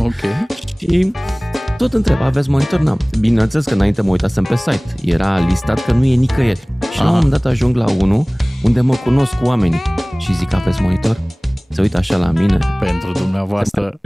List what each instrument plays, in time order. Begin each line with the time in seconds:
Already playing: fingered electric bass F1
0.22 clean electric guitar G4 A4 D#5, closed hi-hat
0.36 muted fingered electric bass stroke
0.50 muted fingered electric bass stroke, snare, closed hi-hat
0.63 fingered electric bass G1
0.77 open hi-hat
0.90 fingered electric bass F1, kick, snare
1.03 closed hi-hat
1.15 fingered electric bass G1, clean electric guitar G4 A4 D#5, snare
1.29 kick, snare, closed hi-hat
1.41 fingered electric bass A1, clean electric guitar G4 A4 D#5
1.54 clean electric guitar G4 A4 D#5, snare, closed hi-hat
1.68 fingered electric bass A1, kick
1.81 fingered electric bass A#1, open hi-hat
1.95 fingered electric bass B1
2.06 fingered electric bass C2, clean electric guitar E4 A#4 D5, kick, closed hi-hat
2.22 fingered electric bass C2
2.34 closed hi-hat
2.48 fingered electric bass E2
2.60 clean electric guitar E4 A#4 D5, muted fingered electric bass stroke, snare, closed hi-hat
2.74 fingered electric bass C2
2.87 closed hi-hat
3.00 fingered electric bass C2, kick, snare
3.14 muted fingered electric bass stroke, kick, closed hi-hat
3.27 fingered electric bass A#1, snare
3.40 kick, snare, closed hi-hat
3.67 muted fingered electric bass stroke, snare, closed hi-hat
3.80 fingered electric bass C2, kick
3.94 open hi-hat
4.06 fingered electric bass A1
4.20 fingered electric bass A#1, kick, closed hi-hat
4.45 clean electric guitar G#4 C5 D5, closed hi-hat
4.59 muted fingered electric bass stroke
4.72 muted fingered electric bass stroke, snare, closed hi-hat
4.85 fingered electric bass A#1
4.98 closed hi-hat
5.10 fingered electric bass G#1, kick, snare
5.24 closed hi-hat
5.37 fingered electric bass A#1, clean electric guitar G#4 C5 D5, snare
5.50 kick, snare, closed hi-hat
5.62 fingered electric bass D2, clean electric guitar G#4 C5 D5
5.76 clean electric guitar G#4 C5 D5, snare, closed hi-hat
5.90 fingered electric bass D2, kick
6.03 fingered electric bass F1, open hi-hat
6.17 fingered electric bass F#1
6.29 fingered electric bass G1, clean electric guitar B3 F4 A#4, kick, closed hi-hat
6.43 fingered electric bass G1
6.56 closed hi-hat
6.69 fingered electric bass B1
6.81 clean electric guitar B3 F4 A#4, snare, closed hi-hat
6.95 fingered electric bass G1
7.09 open hi-hat
7.22 fingered electric bass A#1, kick
7.35 muted fingered electric bass stroke, kick, closed hi-hat
7.48 fingered electric bass G1, snare
7.61 kick, snare, closed hi-hat
7.88 muted fingered electric bass stroke, snare, closed hi-hat
8.00 fingered electric bass F1, kick
8.13 open hi-hat
8.27 fingered electric bass B1, snare
8.39 fingered electric bass C2, kick, crash
8.66 kick, closed hi-hat
8.81 muted fingered electric bass stroke
8.92 clean electric guitar C4, muted fingered electric bass stroke, snare, closed hi-hat
9.06 fingered electric bass C2, clean electric guitar E4
9.19 clean electric guitar F#4, closed hi-hat
9.32 fingered electric bass A#1, kick, snare, closed hi-hat
9.45 closed hi-hat
9.59 fingered electric bass C2, snare
9.71 clean electric guitar G4, snare, open hi-hat
9.86 fingered electric bass E2, kick, closed hi-hat
9.98 snare, closed hi-hat
10.12 fingered electric bass E2
10.25 fingered electric bass A#1, clean electric guitar F#4, closed hi-hat
10.39 fingered electric bass B1
10.50 clean electric guitar E4, kick, closed hi-hat
10.65 fingered electric bass C2
10.77 clean electric guitar D#4, kick, closed hi-hat
10.91 fingered electric bass C2
11.04 snare, closed hi-hat
11.18 fingered electric bass E2
11.30 closed hi-hat
11.43 fingered electric bass C2, kick, snare, closed hi-hat
11.57 closed hi-hat
11.70 fingered electric bass D#2, snare
11.84 snare, open hi-hat
11.97 kick, closed hi-hat
12.10 muted fingered electric bass stroke, snare, closed hi-hat
12.23 fingered electric bass C2
12.36 clean electric guitar E4, closed hi-hat
12.49 fingered electric bass B1, clean electric guitar F#4, kick
12.61 fingered electric bass C2, clean electric guitar G4, kick, closed hi-hat
12.86 clean electric guitar A#4, kick, closed hi-hat
13.02 muted fingered electric bass stroke
13.15 fingered electric bass C3, snare, closed hi-hat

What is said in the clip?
Ok. Și tot întreb, aveți monitor? N-am. Bineînțeles că înainte mă uitasem pe site. Era listat că nu e nicăieri. Și la un Aha. moment dat ajung la unul unde mă cunosc cu oamenii. Și zic, aveți monitor? Se uită așa la mine. Pentru dumneavoastră.